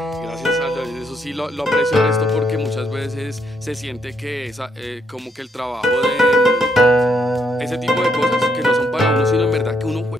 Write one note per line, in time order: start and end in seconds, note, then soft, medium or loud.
0.00 2.42 E3 soft
0.00 0.93 E5 medium
0.45 0.73 B4 medium
0.73 1.66 C5 medium
1.66 1.78 C5 soft
1.72 3.49 B4 medium
1.93 5.08 A2 soft
1.93 4.22 A4 soft
5.83 6.09 B4 medium
6.03 6.25 C5 medium
6.19 6.32 B4 medium
6.33 6.51 B4 medium
6.45 6.60 C5 medium
6.61 6.82 C5 medium
6.76 9.00 B2 soft
6.76 7.94 B4 medium
7.88 7.96 C5 medium
7.97 8.04 C5 soft
8.04 8.13 C5 medium
8.14 8.22 C5 soft
8.22 8.32 C5 medium
8.32 8.41 C5 soft
8.42 8.70 C5 medium
8.64 10.17 B4 medium
8.99 10.17 A2 soft
8.99 10.17 A4 medium